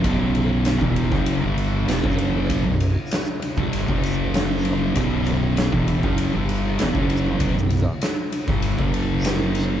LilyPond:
<<
  \new Staff \with { instrumentName = "Distorted electric guitar" } { \clef bass \time 4/4 \key b \minor \tempo 4 = 98 <b,, fis, b,>4~ <b,, fis, b,>16 <e, b, e>8 <fis, cis fis>8 <g, d g>8. <e, b,>16 <fis, cis fis>8.~ | <fis, cis fis>16 <b,, fis,>8 r4 <g, d g>8 <fis, cis fis>4.~ <fis, cis fis>16 | <b,, fis, b,>4~ <b,, fis, b,>16 <e, b, e>8 <fis, cis fis>8 <g, d g>8. <e, b,>16 <fis, cis fis>8.~ | <fis, cis fis>16 <b,, fis,>8 r4 <g, d g>8 <fis, cis fis>4.~ <fis, cis fis>16 | }
  \new Staff \with { instrumentName = "Distorted electric guitar" } { \clef bass \time 4/4 \key b \minor <b,, fis, b,>4~ <b,, fis, b,>16 <e, b, e>8 <fis, cis fis>8 <g, d g>8. <e, b,>16 <fis, cis fis>8.~ | <fis, cis fis>16 <b,, fis,>8 r4 <g, d g>8 <fis, cis fis>4.~ <fis, cis fis>16 | <b,, fis, b,>4~ <b,, fis, b,>16 <e, b, e>8 <fis, cis fis>8 <g, d g>8. <e, b,>16 <fis, cis fis>8.~ | <fis, cis fis>16 <b,, fis,>8 r4 <g, d g>8 <fis, cis fis>4.~ <fis, cis fis>16 | }
  \new Staff \with { instrumentName = "Fingered electric bass" } { \clef bass \time 4/4 \key b \minor b,,,4~ b,,,16 e,,8 fis,,8 g,,8. e,,16 fis,,8.~ | fis,,16 b,,,8 r4 g,,8 fis,,4.~ fis,,16 | b,,,4~ b,,,16 e,,8 fis,,8 g,,8. e,,16 fis,,8.~ | fis,,16 b,,,8 r4 g,,8 fis,,4.~ fis,,16 | }
  \new DrumStaff \with { instrumentName = "Drums" } \drummode { \time 4/4 <bd cymr>8 cymr8 <cymr sn>16 bd16 cymr16 <bd sn>16 cymr8 cymr8 <cymr sn>16 bd16 cymr8 | <bd cymr>8 cymr8 <cymr sn>8 cymr16 bd16 cymr16 bd16 cymr8 <cymr sn>8 cymr8 | <bd cymr>8 cymr8 <cymr sn>16 bd16 cymr16 bd16 cymr8 cymr8 <cymr sn>16 bd16 cymr8 | <bd cymr>8 cymr8 <cymr sn>8 cymr16 <bd sn>16 cymr16 bd16 cymr8 <cymr sn>8 cymr8 | }
>>